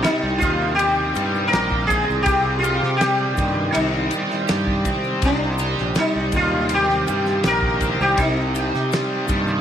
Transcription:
0.00 2.25 C3 medium
0.00 0.78 C4 medium
0.00 0.42 D#4 medium
0.00 1.53 G4 medium
0.00 9.60 G5 medium
0.00 9.60 C6 medium
0.00 9.60 D#6 medium
0.04 1.15 G3 medium
0.04 snare loud
0.04 ride medium
0.04 shaker medium
0.23 0.40 C2 medium
0.38 1.12 D#2 medium
0.38 2.26 D#3 medium
0.38 0.74 F4 medium
0.38 kick medium
0.38 shaker loud
0.43 ride medium
0.75 1.89 C4 medium
0.75 1.47 G4 loud
0.75 shaker medium
0.79 ride medium
1.15 1.49 G2 medium
1.15 3.00 G3 medium
1.15 ride medium
1.15 shaker medium
1.35 shaker soft
1.48 1.86 A#4 loud
1.53 2.04 A#1 loud
1.53 2.62 G4 medium
1.53 snare loud
1.53 ride medium
1.53 shaker medium
1.71 kick medium
1.87 3.73 C4 medium
1.87 2.22 G#4 loud
1.87 kick medium
1.87 ride medium
1.87 shaker medium
2.10 2.79 C2 medium
2.10 shaker soft
2.23 5.22 C3 medium
2.23 2.58 G4 loud
2.23 kick loud
2.23 ride loud
2.28 shaker medium
2.59 2.95 F4 medium
2.59 4.47 G4 medium
2.64 ride medium
2.64 shaker loud
2.83 3.34 C3 medium
2.83 snare soft
2.97 3.75 G4 medium
3.01 4.11 G3 medium
3.01 snare loud
3.01 ride loud
3.01 shaker medium
3.37 3.71 G2 medium
3.37 5.22 D#3 medium
3.37 kick medium
3.37 ride medium
3.37 shaker medium
3.72 4.09 C2 medium
3.72 4.84 C4 medium
3.72 4.80 D#4 medium
3.72 ride loud
3.72 shaker medium
4.11 5.95 G3 medium
4.11 ride medium
4.11 shaker medium
4.31 snare soft
4.31 shaker soft
4.48 4.83 G2 medium
4.48 5.59 G4 medium
4.48 snare loud
4.48 ride loud
4.48 shaker medium
4.67 kick medium
4.85 6.70 C4 medium
4.85 kick medium
4.85 ride medium
4.85 shaker medium
5.04 shaker soft
5.22 5.74 C2 medium
5.22 8.17 C3 medium
5.22 5.98 D4 medium
5.22 kick loud
5.22 ride loud
5.22 shaker medium
5.58 7.43 G4 medium
5.58 ride medium
5.58 shaker loud
5.78 5.96 A#1 medium
5.78 snare soft
5.95 7.07 G3 medium
5.95 6.36 D#4 medium
5.95 snare loud
5.95 ride loud
5.95 shaker medium
6.16 6.32 C2 medium
6.32 7.03 D#2 medium
6.32 8.18 D#3 medium
6.32 kick medium
6.32 ride medium
6.32 shaker loud
6.36 6.73 F4 medium
6.69 7.79 C4 medium
6.69 ride medium
6.69 shaker medium
6.74 7.47 G4 loud
6.89 snare soft
7.07 7.41 G2 medium
7.07 8.90 G3 medium
7.07 ride medium
7.07 shaker loud
7.26 snare soft
7.26 shaker soft
7.43 7.96 A#1 loud
7.43 8.53 G4 medium
7.43 8.01 A#4 loud
7.43 snare loud
7.43 ride medium
7.43 shaker medium
7.62 kick medium
7.80 9.60 C4 medium
7.80 kick medium
7.80 ride medium
7.80 shaker medium
8.00 8.70 C2 loud
8.00 8.20 G4 medium
8.00 shaker soft
8.17 9.60 C3 medium
8.17 9.60 D#4 medium
8.17 kick loud
8.17 ride medium
8.17 shaker medium
8.54 9.60 G4 medium
8.54 ride medium
8.54 shaker loud
8.75 9.26 C3 medium
8.75 snare soft
8.75 shaker soft
8.91 9.60 G3 medium
8.91 snare loud
8.91 ride medium
8.91 shaker medium
9.28 9.60 G2 medium
9.28 9.60 D#3 medium
9.28 kick medium
9.28 ride medium
9.28 shaker loud
9.47 shaker soft

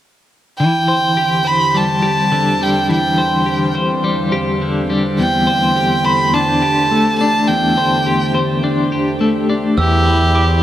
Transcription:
0.58 9.74 E2 medium
0.58 5.15 D3 medium
0.58 2.03 E3 soft
0.58 5.15 C4 medium
0.58 2.87 G4 medium
0.58 9.74 C5 medium
0.58 1.49 G5 medium
0.88 1.44 C5 soft
1.17 2.02 G4 soft
1.45 3.17 C5 soft
1.45 1.79 B5 medium
1.74 2.61 G3 soft
1.74 2.64 A5 medium
2.02 3.46 G4 soft
2.32 3.76 D3 soft
2.61 4.04 G3 soft
2.61 2.90 G5 soft
2.89 4.33 E3 soft
2.89 5.17 F5 medium
2.89 3.73 G5 medium
3.18 3.74 C5 soft
3.46 4.32 G4 soft
3.75 5.47 C5 soft
4.04 4.90 G3 soft
4.32 5.76 G4 soft
4.62 5.19 D3 soft
4.90 6.33 G3 soft
5.19 6.63 E2 soft
5.19 9.75 D3 medium
5.19 9.75 A3 medium
5.19 9.75 G4 medium
5.19 6.07 G5 medium
5.47 6.05 C5 soft
5.76 6.62 G4 soft
6.05 7.77 C5 soft
6.05 6.35 B5 medium
6.34 7.20 D4 soft
6.34 7.18 A5 medium
6.62 8.05 G4 soft
6.91 8.35 A3 soft
7.18 8.63 D4 soft
7.18 7.49 A5 medium
7.47 8.93 E2 soft
7.47 8.34 G5 medium
7.78 8.33 C5 soft
8.06 8.91 G4 soft
8.35 9.78 C5 soft
8.64 9.48 D4 soft
8.92 9.78 G4 soft
9.21 9.78 A3 soft
9.50 9.78 D4 soft
9.77 10.63 E2 medium
9.77 10.63 E3 soft
9.77 10.63 G4 medium
9.77 10.61 G4 medium
9.77 10.63 C5 medium
9.77 10.63 D5 medium
9.77 10.63 C6 medium
9.77 10.35 E6 medium
10.06 10.63 E4 medium
10.35 10.63 G4 soft
10.35 10.63 D6 medium

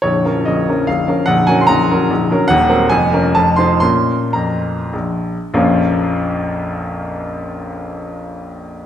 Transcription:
0.02 0.23 A#0 soft
0.02 0.23 A#1 soft
0.02 0.45 C#5 medium
0.25 0.44 F3 soft
0.25 0.44 C#4 soft
0.25 0.44 A#4 soft
0.45 0.67 A#0 soft
0.45 0.67 A#1 soft
0.45 0.87 D#5 medium
0.69 0.86 F3 soft
0.69 0.86 C#4 soft
0.69 0.86 A#4 soft
0.87 1.07 A#0 soft
0.87 1.07 A#1 soft
0.87 1.27 F5 medium
1.08 1.25 F3 soft
1.08 1.25 C#4 soft
1.08 1.26 A#4 soft
1.26 1.47 A#0 medium
1.26 1.47 A#1 medium
1.26 1.47 F#5 medium
1.47 1.67 F#3 soft
1.47 1.67 C#4 soft
1.47 1.67 A#4 soft
1.47 1.61 G#5 medium
1.61 1.69 C6 medium
1.67 1.89 A#0 medium
1.67 1.89 A#1 medium
1.67 2.48 A#5 medium
1.91 2.09 F#3 soft
1.91 2.09 C#4 soft
1.91 2.09 A#4 medium
2.10 2.29 A#0 medium
2.10 2.29 A#1 medium
2.31 2.47 F#3 soft
2.31 2.48 C#4 soft
2.31 2.48 A#4 medium
2.48 2.68 D#1 medium
2.48 2.68 D#2 medium
2.48 2.89 F#5 medium
2.70 2.88 F#3 medium
2.70 2.88 C4 medium
2.70 2.89 A#4 medium
2.90 3.13 F1 medium
2.90 3.12 F2 medium
2.90 3.34 G#5 medium
3.13 3.33 F3 soft
3.13 3.33 C#4 soft
3.13 3.33 A#4 medium
3.35 3.57 F1 medium
3.35 3.57 F2 medium
3.35 3.57 A5 medium
3.56 3.79 F3 soft
3.56 3.80 D#4 soft
3.56 3.80 C5 soft
3.56 3.79 C6 medium
3.80 4.19 A#2 medium
3.80 4.24 C#4 soft
3.80 4.25 A#4 soft
3.80 4.34 C6 medium
4.33 4.75 F2 soft
4.33 4.92 A#5 medium
4.93 5.35 A#1 soft
5.54 8.86 A#1 medium
5.54 8.86 F2 medium
5.54 8.86 F3 medium
5.54 8.86 A#3 medium
5.54 8.86 C#4 medium
5.54 8.86 F4 medium

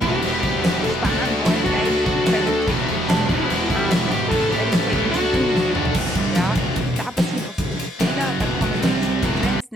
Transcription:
0.01 0.21 E1 loud
0.01 0.63 E2 medium
0.01 0.63 B2 medium
0.01 0.62 E3 medium
0.01 1.05 G3 medium
0.01 1.04 B3 medium
0.01 1.03 E4 medium
0.01 0.40 G4 loud
0.01 kick medium
0.01 crash medium
0.22 0.43 E1 loud
0.22 crash medium
0.41 0.62 E2 medium
0.41 0.84 G4 loud
0.41 kick medium
0.41 crash medium
0.64 0.83 E1 medium
0.64 1.03 E2 medium
0.64 1.04 B2 medium
0.64 1.04 E3 loud
0.64 snare loud
0.64 crash medium
0.83 1.03 E1 loud
0.83 0.89 A4 medium
0.83 crash medium
1.05 1.24 D2 loud
1.05 1.65 D3 loud
1.05 1.65 A3 medium
1.05 1.65 D4 loud
1.05 1.64 F#4 loud
1.05 kick loud
1.05 crash medium
1.25 1.44 D2 loud
1.25 crash medium
1.45 1.64 D2 loud
1.45 1.64 E4 medium
1.45 snare loud
1.45 crash medium
1.64 1.85 D2 loud
1.64 2.27 A3 medium
1.64 2.26 D4 medium
1.64 2.04 F#4 loud
1.64 2.66 F#4 loud
1.64 kick medium
1.64 crash medium
1.68 2.26 D3 medium
1.85 2.05 D2 loud
1.85 crash medium
2.05 2.25 D3 medium
2.05 2.48 F#4 loud
2.05 kick medium
2.05 crash medium
2.26 2.46 D2 medium
2.26 2.66 D3 medium
2.26 2.67 A3 medium
2.26 2.67 D4 loud
2.26 snare loud
2.26 crash medium
2.45 2.66 D2 loud
2.45 2.65 A4 loud
2.45 crash medium
2.67 2.87 E1 loud
2.67 3.27 E2 loud
2.67 3.28 B2 loud
2.67 3.28 E3 loud
2.67 3.28 G3 loud
2.67 3.29 B3 loud
2.67 3.28 E4 loud
2.67 kick loud
2.67 crash medium
2.88 3.07 E1 loud
2.88 crash medium
3.08 3.27 E1 medium
3.08 3.30 D4 medium
3.08 snare loud
3.08 crash medium
3.28 3.48 E1 loud
3.28 3.88 E2 medium
3.28 3.90 B2 medium
3.28 3.89 E3 loud
3.28 4.31 G3 medium
3.28 4.30 B3 medium
3.28 3.69 E4 medium
3.28 4.30 E4 medium
3.28 kick medium
3.28 crash medium
3.48 3.68 E1 loud
3.48 crash medium
3.70 3.89 E2 medium
3.70 4.11 E4 loud
3.70 kick medium
3.70 crash medium
3.90 4.09 E1 medium
3.90 4.29 E2 medium
3.90 4.30 B2 medium
3.90 4.30 E3 medium
3.90 snare loud
3.90 crash medium
4.10 4.29 G#1 loud
4.10 4.32 G4 loud
4.10 crash medium
4.28 4.50 A1 loud
4.28 4.90 A2 medium
4.28 4.91 E3 loud
4.28 4.51 A4 loud
4.28 kick loud
4.28 crash medium
4.33 4.91 A3 medium
4.33 4.92 C#4 loud
4.33 4.92 E4 loud
4.51 4.70 A1 loud
4.51 5.11 G4 medium
4.51 crash medium
4.72 4.90 A1 loud
4.72 snare loud
4.72 crash medium
4.92 5.12 C#2 loud
4.92 5.12 A2 medium
4.92 5.12 E3 medium
4.92 5.11 A3 medium
4.92 5.12 C#4 medium
4.92 5.12 E4 medium
4.92 kick medium
4.92 crash medium
5.11 5.31 D2 loud
5.11 5.72 D3 loud
5.11 5.73 A3 loud
5.11 5.73 D4 loud
5.11 5.69 F#4 medium
5.11 crash medium
5.16 5.72 F#4 loud
5.34 5.52 D3 medium
5.34 kick medium
5.34 crash medium
5.54 5.73 D2 medium
5.54 snare medium
5.74 5.93 D#2 medium
5.74 5.94 D3 medium
5.74 5.94 A3 medium
5.74 5.93 D4 medium
5.74 5.93 F#4 medium
5.74 mid tom medium
5.85 floor tom loud
5.94 6.14 E1 loud
5.94 6.14 E2 medium
5.94 6.15 B2 loud
5.94 6.15 E3 loud
5.94 kick loud
5.94 crash loud
6.06 snare soft
6.15 6.34 G1 loud
6.15 6.34 G2 medium
6.15 6.35 D3 medium
6.15 6.35 G3 medium
6.15 kick loud
6.15 ride medium
6.35 6.55 E1 medium
6.35 6.51 E2 medium
6.35 6.52 B2 medium
6.35 snare loud
6.35 ride loud
6.55 6.75 E1 loud
6.55 6.75 E2 loud
6.55 6.75 B2 loud
6.55 6.76 E3 loud
6.55 kick loud
6.55 ride medium
6.76 6.95 E1 medium
6.76 6.93 E2 medium
6.76 6.93 B2 medium
6.76 kick medium
6.76 ride loud
6.96 ride medium
7.17 snare loud
7.17 ride loud
7.38 ride medium
7.58 kick loud
7.58 ride loud
7.70 snare soft
7.79 ride medium
8.00 8.38 F#1 loud
8.00 8.40 F#2 loud
8.00 8.40 C#3 loud
8.00 8.40 F#3 loud
8.00 snare loud
8.00 ride loud
8.21 ride medium
8.40 8.59 E1 medium
8.40 8.60 E2 medium
8.40 8.60 B2 loud
8.40 8.61 E3 loud
8.40 kick loud
8.40 ride medium
8.61 8.80 B1 medium
8.61 8.82 B2 loud
8.61 8.83 F#3 loud
8.61 8.83 B3 loud
8.61 kick loud
8.61 ride medium
8.74 snare soft
8.81 9.19 C2 medium
8.81 9.22 C3 loud
8.81 9.22 G3 medium
8.81 9.22 C4 loud
8.81 snare loud
8.81 ride loud
9.03 ride medium
9.23 9.42 E1 loud
9.23 9.42 E2 medium
9.23 9.43 B2 loud
9.23 9.43 E3 loud
9.23 kick loud
9.23 ride medium
9.35 snare soft
9.43 9.61 G1 loud
9.43 9.61 G2 medium
9.43 9.61 D3 loud
9.43 9.61 G3 loud
9.43 kick loud
9.43 ride medium

